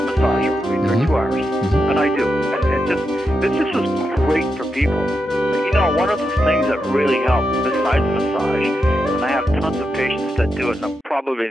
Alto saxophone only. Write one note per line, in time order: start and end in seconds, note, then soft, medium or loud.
0.00 0.15 G4 medium
0.19 0.60 D#4 medium
0.64 1.05 C4 medium
1.04 1.10 F4 medium
1.08 1.71 D#4 medium
1.71 2.18 D4 medium
2.16 2.58 G4 medium
2.56 2.65 B4 medium
2.63 2.88 G4 medium
2.88 3.06 G4 medium
3.07 3.30 G4 medium
3.28 3.75 D#4 medium
3.73 4.17 C4 medium
4.17 4.54 D#4 medium
4.83 5.25 G4 medium
5.30 5.71 G4 medium
5.75 5.95 B4 medium
5.97 6.15 B4 medium
6.18 6.39 B4 medium
6.38 6.62 C5 medium
6.64 6.70 G#4 medium
6.77 6.87 B4 medium
6.85 7.31 G4 medium
7.31 7.75 G4 medium
7.73 7.96 G#4 medium
7.94 8.39 D4 medium
8.39 8.84 G4 medium
8.84 9.10 G4 medium
9.08 9.27 B4 medium
9.28 9.46 B4 medium
9.48 10.78 D4 medium